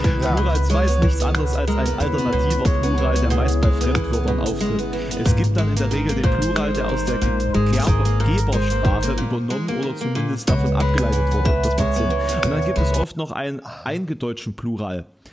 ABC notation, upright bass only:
X:1
M:4/4
L:1/16
Q:"Swing 16ths" 1/4=92
K:C#dor
V:1 name="Upright bass" clef=bass
C,,12 D,, z C,, z | C,,8- C,,3 G,,,4- G,,, | G,,,12 A,,, z G,,, z | G,,,8 z8 |
C,,12 D,, z C,, z |]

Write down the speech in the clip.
Ja. Plural 2 ist nichts anderes als ein alternativer Plural, der meist bei Fremdwörtern auftritt. Es gibt dann in der Regel den Plural, der aus der Gerber Gebersprache übernommen oder zumindest davon abgeleitet wurde. Das macht Sinn. Und dann gibt es oft noch einen eingedeutschten Plural.